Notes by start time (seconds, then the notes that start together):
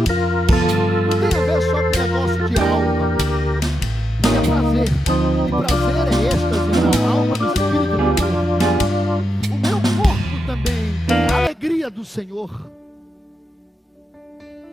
0.06 F2 A#4, kick, ride
0.10 F4
0.48 F3 B3 A4, kick, crash
0.53 F4
0.68 G2, hi-hat pedal
1.11 ride
1.31 E2 A4 C5, kick, ride
1.76 A4 C5
1.93 F2 F4, kick, hi-hat pedal, ride
1.97 A#4
2.40 F4 A4
2.55 E2 E3 A#3 D4 G4, kick, ride
2.61 G4 A#4
3.19 D2, kick, hi-hat pedal, ride
3.62 snare, ride
3.82 A1, kick, ride
4.24 G3 A#3 C#4 D#4, snare, ride
4.43 C#2, hi-hat pedal
4.86 ride
5.06 D2 F3 C4 D#4, kick, ride
5.48 D2 B3
5.53 D4
5.68 C2 D4, kick, hi-hat pedal, ride
5.73 F4
6.11 snare
6.31 E2 D4, kick, ride
6.37 F4
6.52 snare
6.72 D3 F3 C4 E4, snare
6.77 B3 D#4
6.93 A2, kick, hi-hat pedal, ride
7.35 A2, ride
7.40 D4 F4
7.53 G2 F#4, kick, ride
7.58 D4 G4
7.76 F2
7.97 D2 G3 B3 F4 G#4
8.16 F2 D4 E4, kick, hi-hat pedal, ride
8.22 F4
8.60 G3 B3 F4 G#4, snare, ride
8.80 G2, kick, ride
9.42 G#2, hi-hat pedal
9.63 snare
9.84 snare
10.04 G2, kick, crash
10.25 E2
10.45 C2
10.66 E2, kick, hi-hat pedal, ride
11.08 E3 A#3 B3 D4, ride
11.29 D2 B3, kick, ride